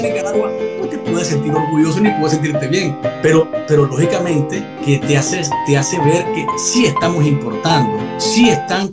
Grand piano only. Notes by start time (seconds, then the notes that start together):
0.04 D5
0.23 D5
0.33 C5
1.49 G5
1.55 A5
2.06 G5
2.54 D#5
3.04 D#5
3.53 D#5
4.03 C5
4.29 A#4
5.52 A#5
5.94 A#5
5.99 A5
6.48 C6
6.96 C6
7.70 A5
8.39 A5
8.44 G5